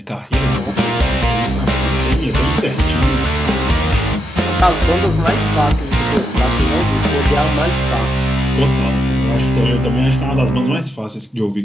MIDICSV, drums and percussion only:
0, 0, Header, 1, 2, 480
1, 0, Start_track
1, 0, Key_signature, -3, "minor"
1, 0, Tempo, 446429
1, 359, Time_signature, 4, 2, 24, 8
1, 6599, Tempo, 439560
1, 12414, End_track
2, 0, Start_track
2, 0, Title_t, "Drums"
2, 361, Note_on_c, 9, 36, 104
2, 365, Note_on_c, 9, 49, 78
2, 468, Note_off_c, 9, 36, 0
2, 473, Note_off_c, 9, 49, 0
2, 601, Note_on_c, 9, 49, 65
2, 708, Note_off_c, 9, 49, 0
2, 836, Note_on_c, 9, 49, 93
2, 848, Note_on_c, 9, 38, 117
2, 944, Note_off_c, 9, 49, 0
2, 956, Note_off_c, 9, 38, 0
2, 1080, Note_on_c, 9, 36, 117
2, 1083, Note_on_c, 9, 49, 70
2, 1188, Note_off_c, 9, 36, 0
2, 1191, Note_off_c, 9, 49, 0
2, 1206, Note_on_c, 9, 38, 31
2, 1313, Note_off_c, 9, 38, 0
2, 1315, Note_on_c, 9, 49, 81
2, 1318, Note_on_c, 9, 36, 106
2, 1422, Note_off_c, 9, 49, 0
2, 1425, Note_off_c, 9, 36, 0
2, 1550, Note_on_c, 9, 49, 52
2, 1658, Note_off_c, 9, 49, 0
2, 1789, Note_on_c, 9, 49, 79
2, 1801, Note_on_c, 9, 38, 111
2, 1897, Note_off_c, 9, 49, 0
2, 1909, Note_off_c, 9, 38, 0
2, 2041, Note_on_c, 9, 49, 61
2, 2148, Note_off_c, 9, 49, 0
2, 2283, Note_on_c, 9, 36, 109
2, 2283, Note_on_c, 9, 49, 91
2, 2390, Note_off_c, 9, 36, 0
2, 2390, Note_off_c, 9, 49, 0
2, 2521, Note_on_c, 9, 49, 64
2, 2524, Note_on_c, 9, 36, 112
2, 2629, Note_off_c, 9, 49, 0
2, 2631, Note_off_c, 9, 36, 0
2, 2765, Note_on_c, 9, 49, 93
2, 2777, Note_on_c, 9, 38, 120
2, 2872, Note_off_c, 9, 49, 0
2, 2884, Note_off_c, 9, 38, 0
2, 3006, Note_on_c, 9, 49, 60
2, 3009, Note_on_c, 9, 36, 115
2, 3114, Note_off_c, 9, 49, 0
2, 3116, Note_off_c, 9, 36, 0
2, 3253, Note_on_c, 9, 36, 93
2, 3255, Note_on_c, 9, 49, 63
2, 3361, Note_off_c, 9, 36, 0
2, 3362, Note_off_c, 9, 49, 0
2, 3501, Note_on_c, 9, 49, 56
2, 3608, Note_off_c, 9, 49, 0
2, 3737, Note_on_c, 9, 49, 77
2, 3749, Note_on_c, 9, 38, 120
2, 3845, Note_off_c, 9, 49, 0
2, 3857, Note_off_c, 9, 38, 0
2, 3979, Note_on_c, 9, 36, 125
2, 3979, Note_on_c, 9, 49, 66
2, 4086, Note_off_c, 9, 36, 0
2, 4087, Note_off_c, 9, 49, 0
2, 4220, Note_on_c, 9, 36, 107
2, 4221, Note_on_c, 9, 49, 77
2, 4328, Note_off_c, 9, 36, 0
2, 4329, Note_off_c, 9, 49, 0
2, 4464, Note_on_c, 9, 49, 62
2, 4572, Note_off_c, 9, 49, 0
2, 4704, Note_on_c, 9, 49, 94
2, 4716, Note_on_c, 9, 38, 127
2, 4811, Note_off_c, 9, 49, 0
2, 4823, Note_off_c, 9, 38, 0
2, 4943, Note_on_c, 9, 36, 108
2, 4945, Note_on_c, 9, 49, 64
2, 5050, Note_off_c, 9, 36, 0
2, 5053, Note_off_c, 9, 49, 0
2, 5183, Note_on_c, 9, 36, 100
2, 5185, Note_on_c, 9, 49, 86
2, 5291, Note_off_c, 9, 36, 0
2, 5293, Note_off_c, 9, 49, 0
2, 5431, Note_on_c, 9, 49, 63
2, 5539, Note_off_c, 9, 49, 0
2, 5665, Note_on_c, 9, 49, 86
2, 5677, Note_on_c, 9, 38, 118
2, 5773, Note_off_c, 9, 49, 0
2, 5785, Note_off_c, 9, 38, 0
2, 5905, Note_on_c, 9, 49, 71
2, 6013, Note_off_c, 9, 49, 0
2, 6141, Note_on_c, 9, 36, 113
2, 6144, Note_on_c, 9, 49, 82
2, 6249, Note_off_c, 9, 36, 0
2, 6252, Note_off_c, 9, 49, 0
2, 6379, Note_on_c, 9, 36, 106
2, 6382, Note_on_c, 9, 49, 62
2, 6486, Note_off_c, 9, 36, 0
2, 6489, Note_off_c, 9, 49, 0
2, 6623, Note_on_c, 9, 49, 93
2, 6635, Note_on_c, 9, 38, 122
2, 6732, Note_off_c, 9, 49, 0
2, 6744, Note_off_c, 9, 38, 0
2, 6859, Note_on_c, 9, 36, 102
2, 6863, Note_on_c, 9, 49, 66
2, 6968, Note_off_c, 9, 36, 0
2, 6973, Note_off_c, 9, 49, 0
2, 7099, Note_on_c, 9, 36, 91
2, 7104, Note_on_c, 9, 49, 75
2, 7208, Note_off_c, 9, 36, 0
2, 7214, Note_off_c, 9, 49, 0
2, 7347, Note_on_c, 9, 49, 55
2, 7456, Note_off_c, 9, 49, 0
2, 7584, Note_on_c, 9, 49, 79
2, 7596, Note_on_c, 9, 38, 105
2, 7693, Note_off_c, 9, 49, 0
2, 7705, Note_off_c, 9, 38, 0
2, 7820, Note_on_c, 9, 36, 108
2, 7821, Note_on_c, 9, 57, 99
2, 7930, Note_off_c, 9, 36, 0
2, 7930, Note_off_c, 9, 57, 0
2, 12414, End_track
0, 0, End_of_file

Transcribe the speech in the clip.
A carreira do, do, do Creedence é bem, é bem certinha. Sim. Uma das bandas mais fáceis de gostar que eu já ouvi. Se bobear, a mais fácil. Total. Eu acho também, eu também acho que é uma das bandas mais fáceis de ouvir